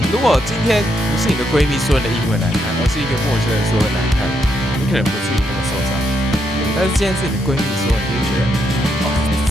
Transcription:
0.01 picked electric bass E2, distorted electric guitar E3 B3 E4, snare, open hi-hat
0.33 picked electric bass A1, distorted electric guitar A2 E3 A3, kick, open hi-hat
0.66 open hi-hat
0.97 open hi-hat
1.28 picked electric bass B1, distorted electric guitar B2 F#3 B3, snare, open hi-hat
1.45 snare
1.60 picked electric bass C2, distorted electric guitar C3 G3 C4, kick, open hi-hat
1.91 picked electric bass A1, distorted electric guitar A2 E3 A3, kick, open hi-hat
2.23 picked electric bass A1, distorted electric guitar A2 E3, open hi-hat
2.40 snare
2.54 picked electric bass E2, distorted electric guitar E3 B3 E4, snare, open hi-hat
2.86 picked electric bass A1, distorted electric guitar A2 E3 A3, kick, open hi-hat
3.17 open hi-hat
3.48 open hi-hat
3.80 picked electric bass B1, distorted electric guitar B2 F#3 B3, snare, open hi-hat
4.12 picked electric bass C2, distorted electric guitar C3 G3 C4, kick, open hi-hat
4.43 picked electric bass C2, distorted electric guitar C3 G3 C4, kick, open hi-hat
4.74 picked electric bass C2, distorted electric guitar C3 G3, open hi-hat
5.06 picked electric bass G2, distorted electric guitar G3 D4 G4, snare, open hi-hat
5.37 picked electric bass C2, distorted electric guitar C3 G3 C4, kick, open hi-hat
5.70 open hi-hat
6.01 open hi-hat
6.32 picked electric bass D2, distorted electric guitar D3 A3 D4, snare, open hi-hat
6.64 open hi-hat
6.95 picked electric bass C2, distorted electric guitar C3 G3 C4, kick, open hi-hat
7.26 picked electric bass C2, distorted electric guitar C3 G3, open hi-hat
7.57 picked electric bass G2, distorted electric guitar G3 D4 G4, snare, open hi-hat
7.89 picked electric bass C2, distorted electric guitar C3 G3 C4, kick, open hi-hat
8.22 snare
8.37 high tom
8.54 snare
8.69 snare
8.83 picked electric bass D2, distorted electric guitar D3 A3 D4, snare
9.00 snare
9.16 floor tom
9.32 snare

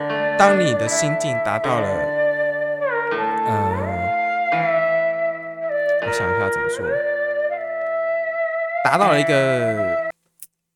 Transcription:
Already playing: koto D3, shakuhachi D5
0.10 koto A3
0.47 koto D4
0.87 koto E4, shakuhachi E5
1.64 koto D3, shakuhachi D5
2.79 shakuhachi A#4
3.11 koto A2
3.16 shakuhachi A4
3.85 shakuhachi F5
4.52 koto E3
4.56 shakuhachi E5
5.61 shakuhachi E5
5.69 shakuhachi D5
6.02 koto A#2, shakuhachi A#4
6.79 shakuhachi D5
7.50 shakuhachi F5
7.57 shakuhachi E5
8.68 shakuhachi F5
8.97 shakuhachi F5
9.01 koto E3
9.07 shakuhachi E5
9.74 shakuhachi E5

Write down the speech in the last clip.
当你的心境达到了，呃，我想一下怎么说。达到了一个